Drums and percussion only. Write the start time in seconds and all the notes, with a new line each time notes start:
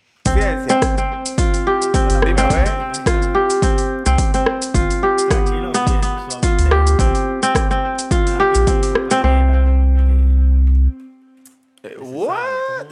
0.26 kick, open hi-hat, shaker
0.41 open hi-hat, shaker
0.69 shaker
0.82 kick, cross-stick, open hi-hat, shaker
0.98 shaker
1.26 open hi-hat, shaker
1.38 kick, open hi-hat, shaker
1.54 open hi-hat, shaker
1.82 shaker
1.94 kick, open hi-hat, shaker
2.10 open hi-hat, shaker
2.22 cross-stick
2.38 open hi-hat, shaker
2.50 kick, open hi-hat, shaker
2.66 open hi-hat, shaker
2.94 shaker
3.06 kick, cross-stick, open hi-hat, shaker
3.22 shaker
3.50 open hi-hat, shaker
3.62 kick, open hi-hat, shaker
3.78 open hi-hat, shaker
4.06 shaker
4.18 kick, open hi-hat, shaker
4.34 open hi-hat, shaker
4.46 cross-stick
4.62 open hi-hat, shaker
4.74 kick, open hi-hat, shaker
4.91 open hi-hat, shaker
5.18 shaker
5.31 kick, cross-stick, open hi-hat, shaker
5.46 shaker
5.74 open hi-hat, shaker
5.87 kick, open hi-hat, shaker
6.03 open hi-hat, shaker
6.31 shaker
6.43 kick, open hi-hat, shaker
6.59 open hi-hat, shaker
6.71 cross-stick
6.87 open hi-hat, shaker
6.99 kick, open hi-hat, shaker
7.15 open hi-hat, shaker
7.43 shaker
7.55 kick, cross-stick, open hi-hat, shaker
7.71 shaker
7.99 open hi-hat, shaker
8.11 kick, open hi-hat, shaker
8.27 open hi-hat, shaker
8.55 open hi-hat, shaker
8.67 kick, open hi-hat, shaker
8.83 open hi-hat, shaker
8.95 cross-stick
9.11 open hi-hat, shaker